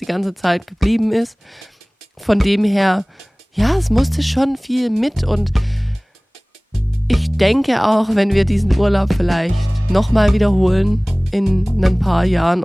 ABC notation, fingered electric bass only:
X:1
M:4/4
L:1/16
Q:1/4=76
K:Ab
V:1 name="Fingered electric bass" clef=bass
z16 | z2 A,,,2 E,,2 z4 F,,,2 A,,,2 z2 | z2 A,,,2 E,,2 z4 F,,,2 C,,2 G,,, z | A,,,3 B,,, C,,2 A,,,2 F,,, z G,,, F,,, B,,,3 z |]